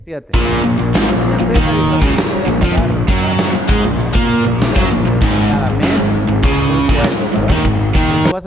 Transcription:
0.32 0.62 A#1 loud
0.32 0.63 A#2 loud
0.32 kick loud
0.32 closed hi-hat medium
0.32 shaker loud
0.64 0.78 A#1 medium
0.64 0.77 A#2 medium
0.64 shaker medium
0.78 0.94 A#1 medium
0.78 0.94 A#2 medium
0.94 1.09 G#1 medium
0.94 1.09 G#2 loud
0.94 snare loud
0.94 closed hi-hat medium
0.94 shaker loud
1.10 1.39 A#1 medium
1.10 1.34 A#2 medium
1.24 shaker medium
1.40 1.55 A#1 medium
1.40 1.55 A#2 medium
1.54 1.98 D#2 loud
1.54 2.00 D#3 medium
1.54 kick medium
1.54 closed hi-hat medium
1.54 shaker medium
1.85 shaker medium
2.02 2.16 C#2 medium
2.02 2.16 C#3 medium
2.02 kick loud
2.02 snare soft
2.16 muted overdriven electric guitar stroke medium
2.16 muted picked electric bass stroke soft
2.16 snare loud
2.16 closed hi-hat medium
2.16 shaker loud
2.47 2.61 A#1 medium
2.47 2.63 A#2 medium
2.47 shaker medium
2.63 2.77 F2 medium
2.63 2.77 F3 medium
2.63 kick loud
2.76 3.06 A#1 medium
2.76 3.02 A#2 medium
2.76 kick loud
2.76 closed hi-hat medium
2.76 shaker loud
3.06 3.51 F#2 loud
3.06 3.53 F#3 loud
3.06 kick medium
3.06 shaker medium
3.38 snare loud
3.38 closed hi-hat medium
3.38 shaker loud
3.55 muted overdriven electric guitar stroke medium
3.55 muted picked electric bass stroke soft
3.68 3.83 G#2 medium
3.68 3.83 G#3 loud
3.68 kick loud
3.68 shaker medium
3.84 4.12 A#1 medium
3.84 4.09 A#2 medium
3.99 closed hi-hat medium
3.99 shaker medium
4.13 4.43 A#2 medium
4.13 4.44 A#3 medium
4.13 kick loud
4.31 shaker medium
4.44 4.74 A#1 medium
4.44 4.69 A#2 medium
4.61 snare loud
4.61 closed hi-hat medium
4.61 shaker loud
4.75 4.90 F#2 medium
4.75 4.90 F#3 medium
4.75 kick medium
4.90 5.03 A#1 medium
4.90 5.06 A#2 medium
4.90 shaker medium
5.04 5.19 A#1 medium
5.04 5.22 A#2 medium
5.21 5.50 G#1 medium
5.21 5.52 G#2 loud
5.21 kick medium
5.21 closed hi-hat medium
5.21 shaker loud
5.51 5.65 G#1 medium
5.51 5.68 G#2 medium
5.66 5.80 G#1 medium
5.66 5.83 G#2 medium
5.81 5.96 F#1 medium
5.81 5.97 F#2 medium
5.81 snare loud
5.81 closed hi-hat medium
5.81 shaker medium
5.97 6.26 G#1 medium
5.97 6.23 G#2 medium
6.12 shaker medium
6.28 6.42 G#1 medium
6.28 6.44 G#2 medium
6.42 6.86 C#2 medium
6.42 6.89 C#3 medium
6.42 kick loud
6.42 closed hi-hat medium
6.42 shaker medium
6.73 shaker medium
6.89 7.04 A#1 medium
6.89 7.04 A#2 loud
6.89 kick medium
7.03 muted picked electric bass stroke soft
7.03 muted overdriven electric guitar stroke medium
7.03 snare loud
7.03 closed hi-hat medium
7.03 shaker loud
7.33 7.49 G#1 medium
7.33 7.50 G#2 medium
7.33 shaker medium
7.50 7.64 D#2 medium
7.50 7.65 D#3 loud
7.50 kick loud
7.63 7.93 G#1 medium
7.63 7.90 G#2 medium
7.63 kick medium
7.63 closed hi-hat medium
7.63 shaker medium
7.95 8.32 D#2 loud
7.95 8.32 D#3 loud
7.95 kick loud
7.95 shaker medium
8.25 snare loud
8.25 closed hi-hat medium
8.25 shaker medium

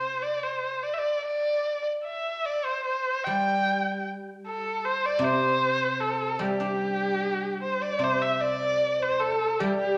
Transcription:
0.00 0.84 C3 soft
0.00 0.23 C5 medium
0.22 0.45 D5 medium
0.43 0.84 C5 medium
0.83 0.95 D5 medium
0.93 1.00 E5 medium
0.98 1.25 D5 medium
1.25 1.83 D5 medium
1.83 1.86 D5 soft
2.05 2.47 E5 medium
2.45 2.66 D5 medium
2.65 2.84 C5 medium
2.85 3.25 C5 medium
3.24 5.60 G3 soft
3.24 4.04 G5 medium
4.46 4.86 A4 medium
4.85 5.07 C5 medium
5.06 5.25 D5 medium
5.19 7.59 C3 medium
5.24 6.02 C5 medium
6.00 6.43 A4 medium
6.39 8.80 G3 soft
6.39 7.61 G4 medium
6.60 8.21 D4 soft
7.61 7.83 C5 medium
7.81 8.04 D5 medium
7.81 8.05 D5 medium
7.99 9.97 C3 soft
7.99 8.19 C5 medium
8.04 8.23 C5 medium
8.20 8.34 E5 medium
8.34 8.42 E5 medium
8.41 9.01 D5 medium
8.41 9.04 D5 medium
9.00 9.23 C5 medium
9.00 9.21 C5 medium
9.20 9.61 A4 medium
9.20 9.60 A4 medium
9.59 9.97 G3 medium
9.59 9.77 G4 medium
9.78 9.97 G4 medium

